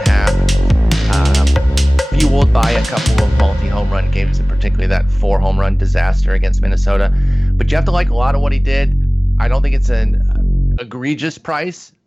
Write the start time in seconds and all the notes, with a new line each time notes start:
0.06 F#1, kick, closed hi-hat
0.27 closed hi-hat, low woodblock
0.49 closed hi-hat
0.70 A1, kick
0.92 snare, closed hi-hat
1.13 C#2, closed hi-hat
1.25 closed hi-hat
1.35 closed hi-hat
1.47 closed hi-hat
1.56 kick, low woodblock
1.77 closed hi-hat
1.99 closed hi-hat, low woodblock
2.11 F#1
2.20 closed hi-hat
2.42 A1, kick
2.63 snare, closed hi-hat
2.75 low woodblock
2.85 closed hi-hat
2.97 snare, closed hi-hat
3.06 B1, closed hi-hat, high tom
3.18 kick, closed hi-hat, high tom, low woodblock
3.27 C#2
3.40 mid tom, low woodblock
3.49 F#1
10.34 F#1